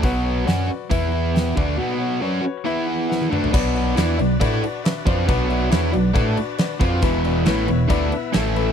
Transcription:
<<
  \new Staff \with { instrumentName = "Grand piano" } { \time 4/4 \key b \minor \tempo 4 = 137 <fis' b' cis''>8 <fis' b' cis''>8 <fis' b' d''>8 <fis' b' d''>8 <e' b' e''>8 <e' b' e''>8 <e' b' g''>8 <fis' b' d''>8~ | <fis' b' d''>8 <fis' b' cis''>8 <fis' b' d''>8 <fis' b' cis''>8 <e' b' e''>8 <e' b' fis''>8 <e' b' fis''>8 <fis' b' d''>8 | <d' fis' b' d''>8 <d' fis' b' d''>8 <d' fis' b' d''>8 <d' fis' b' d''>8 <d' fis' b' d''>8 <d' fis' b' d''>8 <d' fis' b' e''>8 <d' fis' b' d''>8 | <d' fis' b' d''>8 <d' fis' b' e''>8 <d' fis' b' cis''>8 <d' fis' b' d''>8 <d' fis' b' d''>8 <d' fis' b' d''>8 <d' fis' b' d''>8 <d' fis' b' d''>8 |
<b e' b' e''>8 <b e' b' d''>8 <b e' b' cis''>8 <b e' b' cis''>8 <b e' b' d''>8 <b e' b' e''>8 <a e' a' e''>8 <a e' a' b'>8 | }
  \new Staff \with { instrumentName = "Tonewheel organ" } { \time 4/4 \key b \minor r1 | r1 | <d' fis' b' d''>1~ | <d' fis' b' d''>1 |
<b e' b' e''>2. <a e' a' e''>4 | }
  \new Staff \with { instrumentName = "Overdriven electric guitar" } { \time 4/4 \key b \minor <b, fis b>4 <fis cis' fis'>8 r8 <e b e'>4. <d a d'>8 | <b, fis b>4 <fis cis' fis'>8 r8 <e b e'>4. <d a d'>8 | <b, fis b>4 <e b e'>8 <b, fis>8 <a e' a'>8 r4 <eis c' eis'>8 | <b, fis b>4 <e b e'>8 <b, fis>8 <a e' a'>8 r4 <eis c' eis'>8 |
<e, b, e>4 <a, e a>8 <e, b,>8 <d a d'>8 r8 <a, e a>4 | }
  \new Staff \with { instrumentName = "Fingered electric bass" } { \clef bass \time 4/4 \key b \minor b,,4 fis,8 r8 e,4. d,8 | r1 | b,,4 e,8 b,,8 a,8 r4 eis,8 | b,,4 e,8 b,,8 a,8 r4 eis,8 |
e,,4 a,,8 e,,8 d,8 r8 a,,4 | }
  \new DrumStaff \with { instrumentName = "Drums" } \drummode { \time 4/4 <hho bd>4 <hho sn>4 <hho bd>4 <hho sn>8 bd8 | r4 r4 r4 sn16 tommh16 toml16 tomfh16 | <cymc bd>8 cymc8 <cymc sn>8 cymc8 <cymc bd>8 cymc8 <cymc sn>8 <cymc bd>8 | <cymc bd>8 cymc8 <cymc sn>8 cymc8 <cymc bd>8 cymc8 <cymc sn>8 <cymc bd>8 |
<cymc bd>8 cymc8 <cymc sn>8 cymc8 <cymc bd>8 cymc8 <cymc sn>8 cymc8 | }
>>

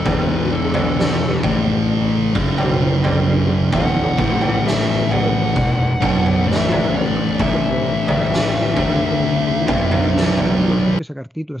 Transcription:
<<
  \new Staff \with { instrumentName = "Lead electric guitar" } { \time 4/4 \key a \mixolydian \tempo 4 = 66 b'8 a'4 r2 r8 | fis''4 e''8 fis''4. e''8 d''8 | e''2.~ e''8 r8 | }
  \new Staff \with { instrumentName = "Distorted electric guitar" } { \clef bass \time 4/4 \key a \mixolydian <e, b, e>4. <a, e a>4 <fis, cis fis>4. | <e, b, e>8 <a, e a>4. <e, b,>8 <b, fis b>8 <a, e a>4~ | <a, e a>4. <d a d'>4 <b, fis b>4. | }
  \new Staff \with { instrumentName = "Distorted electric guitar" } { \clef bass \time 4/4 \key a \mixolydian <e, b, e>4. <a, e a>4 <fis, cis fis>4. | <e, b, e>8 <a, e a>4. <e, b,>8 <b, fis b>8 <a, e a>4~ | <a, e a>4. <d a d'>4 <b, fis b>4. | }
  \new Staff \with { instrumentName = "Fingered electric bass" } { \clef bass \time 4/4 \key a \mixolydian e,,4. a,,4 fis,,4. | e,,8 a,,4. e,,8 b,,8 a,,4~ | a,,4. d,4 b,,4. | }
  \new DrumStaff \with { instrumentName = "Drums" } \drummode { \time 4/4 <bd tomfh>8. tomfh16 sn8 <bd tomfh>8 r8 bd16 tomfh16 r16 tomfh8. | <bd tomfh>8 bd16 tomfh16 sn8 tomfh8 bd8 <bd toml>16 tomfh16 sn16 tomfh8. | <bd tomfh>8. tomfh16 sn8 <bd tomfh>8 r8 <bd toml>16 tomfh16 sn16 tomfh8. | }
>>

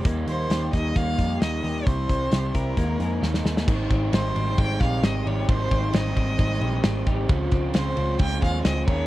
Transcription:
<<
  \new Staff \with { instrumentName = "Violin" } { \time 4/4 \key aes \major \tempo 4 = 133 r8 c''4 ees''8 f''4 ees''4 | c''4. bes'2 r8 | r4 c''4 g''8 f''8 ees''8 des''8 | c''4 ees''2~ ees''8 r8 |
r4 c''4 g''8 f''8 ees''8 des''8 | }
  \new Staff \with { instrumentName = "Clean electric guitar" } { \time 4/4 \key aes \major bes8 bes8 g'8 ees'8 bes8 g'8 ees'8 g'8 | e8 c'8 g'8 e'8 bes8 aes'8 ees'8 aes'8 | ees8 c'8 aes8 c'8 aes8 g'8 c'8 g'8 | ees8 c'8 aes8 c'8 aes8 g'8 c'8 g'8 |
f8 c'8 aes8 c'8 aes8 aes'8 c'8 ees8 | }
  \new Staff \with { instrumentName = "Overdriven electric guitar" } { \time 4/4 \key aes \major <ees g bes ees'>4 <ees g bes ees'>8 <g bes ees'>8 <ees g bes ees'>8 <g bes ees'>8 <ees g bes ees'>4 | <c g c' e'>4 <c g c' e'>8 <g c' e'>8 <ees aes bes ees'>8 <aes bes ees'>8 <ees aes bes ees'>4 | <aes, ees g c' ees'>4 <ees g c' ees'>4 <aes, ees g c' ees'>8 <g c' ees'>4 <g c' ees'>8 | <aes, ees g c' ees'>4 <ees g c' ees'>4 <aes, ees g c' ees'>8 <g c' ees'>4 <g c' ees'>8 |
<des aes c' f'>4 <des aes c' f'>8 <aes c' f'>8 <des aes c' f'>8 <aes c' f'>4 <des' aes' bes'>8 | }
  \new Staff \with { instrumentName = "Picked electric bass" } { \clef bass \time 4/4 \key aes \major ees,8 ees,8 ees,8 ees,8 ees,8 f,8 ees,8 ees,8 | c,8 c,8 c,8 c,8 ees,8 f,8 ees,8 ees,8 | aes,,8 aes,,8 aes,,8 aes,,8 aes,,8 bes,,8 aes,,8 aes,,8 | aes,,8 aes,,8 aes,,8 aes,,8 aes,,8 bes,,8 aes,,8 aes,,8 |
des,8 des,8 des,8 des,8 des,8 ees,8 des,8 ees,8 | }
  \new DrumStaff \with { instrumentName = "Drums" } \drummode { \time 4/4 <hh bd>8 hh8 <hh sn>8 <hh bd>8 <hh bd>8 <hh bd>8 <hh sn>8 hho8 | <hh bd>8 <hh bd>8 <hh sn>8 <hh bd>8 <hh bd>8 hh8 sn16 sn16 sn16 sn16 | <cymc bd>8 <bd cymr>8 <cymr sn>8 cymr8 <bd cymr>8 <bd cymr sn>8 <cymr sn>8 cymr8 | <bd cymr>8 <bd cymr>8 <cymr sn>8 <bd cymr>8 <bd cymr>8 cymr8 <cymr sn>8 <bd cymr>8 |
<bd cymr>8 <bd cymr>8 <cymr sn>8 cymr8 <bd cymr>8 <bd cymr>8 <cymr sn>8 <cymc bd>8 | }
>>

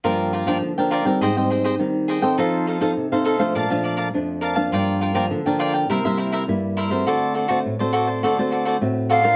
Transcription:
<<
  \new Staff \with { instrumentName = "Flute" } { \time 4/4 \key g \minor \tempo 4 = 103 r1 | r1 | r1 | r2. r8 f''8 | }
  \new Staff \with { instrumentName = "Cavaquinho" } { \time 4/4 \key g \minor <f' bes' d'' g''>8 <f' bes' d'' g''>16 <f' bes' d'' g''>16 r16 <bes' d'' g''>16 <f' bes' d'' g''>16 <bes' d'' g''>16 <aes' c'' ees'' g''>16 <c'' ees'' g''>16 <aes' c'' ees'' g''>16 <aes' c'' ees'' g''>16 r8 <aes' c'' ees'' g''>16 <c'' ees'' g''>16 | <ees' a' c'' f''>8 <ees' a' c'' f''>16 <ees' a' c'' f''>16 r16 <a' c'' f''>16 <ees' a' c'' f''>16 <a' c'' f''>16 <bes' d'' f'' a''>16 <d'' f'' a''>16 <bes' d'' f'' a''>16 <bes' d'' f'' a''>16 r8 <bes' d'' f'' a''>16 <d'' f'' a''>16 | <f' bes' d'' g''>8 <f' bes' d'' g''>16 <f' bes' d'' g''>16 r16 <bes' d'' g''>16 <f' bes' d'' g''>16 <bes' d'' g''>16 <e' bes' c'' e''>16 <bes' c'' e''>16 <e' bes' c'' e''>16 <e' bes' c'' e''>16 r8 <e' bes' c'' e''>16 <bes' c'' e''>16 | <fis' a' c'' d''>8 <fis' a' c'' d''>16 <fis' a' c'' d''>16 r16 <a' c'' d''>16 <fis' a' c'' d''>16 <a' c'' d''>16 <fis' a' c'' d''>16 <a' c'' d''>16 <fis' a' c'' d''>16 <fis' a' c'' d''>16 r8 <fis' a' c'' d''>16 <a' c'' d''>16 | }
  \new Staff \with { instrumentName = "Nylon-string guitar" } { \time 4/4 \key g \minor << { <f bes d'>8. <f bes d'>8 <f bes d'>8 <g c' ees'>8 <g c' ees'>8. <g c' ees'>8. <c' ees' a'>16~ | <c' ees' a'>8. <c' ees' a'>8 <c' ees' a'>8 <f a d'>8 <f a d'>8. <f a d'>8. <f bes d'>16~ | <f bes d'>8. <f bes d'>8 <f bes d'>8. <g bes e'>16 <g bes e'>8. <g bes e'>8. <a c' fis'>16~ | <a c' fis'>8. <a c' fis'>8 <a c' fis'>4 <a c' fis'>8. <a c' fis'>8. <d' f' bes'>16 | } \\ { g,4 d4 aes,4 ees4 | f4 c4 bes,4 f,4 | g,4 d4 c4 g,4 | d4 a,4 d4 a,4 | } >> }
>>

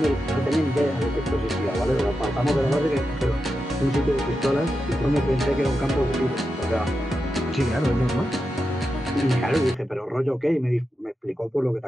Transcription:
<<
  \new Staff \with { instrumentName = "Synth pluck" } { \time 4/4 \key fis \mixolydian \tempo 4 = 123 <ais cis' fis' ais'>8 <ais cis' fis' cis''>8 <ais cis' fis' ais'>8 <ais cis' fis' ais'>8 <ais cis' fis' ais'>8 <ais cis' fis' cis''>8 <ais cis' fis' ais'>8 <ais cis' fis' ais'>8 | <cis' dis' fis' b'>8 <cis' dis' fis' b'>8 <cis' dis' fis' b'>8 <cis' dis' fis' b'>8 <cis' dis' fis' b'>8 <cis' dis' fis' b'>8 <cis' dis' fis' ais'>8 <cis' dis' fis' cis''>8 | <b dis' gis' ais'>8 <b dis' gis' ais'>8 <b dis' gis' cis''>8 <b dis' gis' ais'>8 <b dis' gis' ais'>8 <b dis' gis' ais'>8 <b dis' gis' ais'>8 <b dis' gis' b'>8 | <b e' fis' gis'>8 <b e' fis' gis'>8 <b e' fis' gis'>8 <b e' fis' gis'>8 <b e' fis' b'>8 <b e' fis' gis'>8 <b e' fis' gis'>8 <b e' fis' b'>8 |
<ais cis' fis' ais'>8 <ais cis' fis' ais'>8 <ais cis' fis' ais'>8 <ais cis' fis' ais'>8 <ais cis' fis' ais'>8 <ais cis' fis' ais'>8 <ais cis' fis' ais'>8 <ais cis' fis' ais'>8 | }
  \new Staff \with { instrumentName = "Synth arpeggio sound" } { \time 4/4 \key fis \mixolydian cis'8 cis'8 dis'8 dis'16 cis'16 cis'16 dis'8 cis'16 dis'16 dis'8 r16 | cis'8 cis'8 dis'8 dis'16 cis'16 cis'16 dis'8 cis'16 dis'16 dis'8 r16 | cis'8 cis'8 dis'8 dis'16 cis'16 cis'16 dis'8 cis'16 dis'16 dis'8 r16 | cis'8 cis'8 dis'8 dis'16 cis'16 cis'16 dis'8 cis'16 dis'16 dis'8 r16 |
cis'8 cis'8 dis'8 dis'16 cis'16 cis'16 dis'8 cis'16 dis'16 dis'8 r16 | }
  \new Staff \with { instrumentName = "Pipe organ" } { \time 4/4 \key fis \mixolydian <cis fis cis' fis'>1~ | <cis fis cis' fis'>1 | <gis gis'>1 | <fis fis'>1 |
<cis cis' fis'>1 | }
  \new Staff \with { instrumentName = "Pipe organ" } { \clef bass \time 4/4 \key fis \mixolydian << { r1 | b1 | ais1 | r1 |
r1 | } \\ { ais,1 | dis1~ | dis1 | e1 |
ais,1 | } >> }
  \new Staff \with { instrumentName = "Analog synth bass" } { \clef bass \time 4/4 \key fis \mixolydian fis,8 fis,8 fis,8 fis,8. r16 fis,8 fis,8 fis,8 | b,,8 b,,8 b,,8 b,,8. r16 b,,8 b,,8 b,,8 | b,,8 b,,8 b,,8 b,,8. r16 b,,8 b,,8 b,,8 | e,8 e,8 e,8 e,8. r16 e,8 e,8 e,8 |
fis,8 fis,8 fis,8 fis,8. r16 fis,8 fis,8 fis,8 | }
  \new DrumStaff \with { instrumentName = "Drums" } \drummode { \time 4/4 <hh bd>8 hh8 <hc hh sn>8 hh8 <hh bd>8 <hh bd>8 <hc hh sn>8 <hho bd>8 | <hh bd>8 hh8 <hc hh sn>8 hh8 <hh bd>8 <hh bd>8 <hc hh sn>8 hho8 | <hh bd>8 hh8 <hc hh sn>8 hh8 <hh bd>8 <hh bd>8 <hc hh sn>8 <hho bd>8 | <hh bd>8 hh8 <hc hh sn>8 hh8 <hh bd>8 <hh bd>8 <hc hh sn>8 hho8 |
<hh bd>8 hh8 <hc hh sn>8 hh8 <hc hh bd>8 <hc hh>16 hc16 <hc hh>8 <hc hho>16 hc16 | }
>>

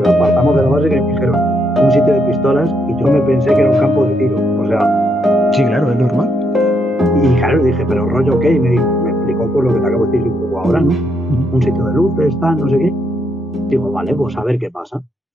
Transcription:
\new Staff \with { instrumentName = "Felt piano" } { \time 4/4 \key f \minor \tempo 4 = 68 << { ees''4. f''8 ees''4. des''8 | ees''4. f''8 ees''4. c''8 | aes'4. bes'8 aes'4 g'4 | f'2.~ f'8 r8 | } \\ { f,4 <aes c' aes'>4 <aes c' aes'>4 <aes c' aes'>4 | aes,4 <aes c' aes'>4 <aes c' aes'>4 <aes c' aes'>4 | f,4 <aes c' aes'>4 <aes c'>4 <aes c' aes'>4 | f,4 <aes c' aes'>4 <aes c' aes'>4 <aes c' aes'>4 | } >> }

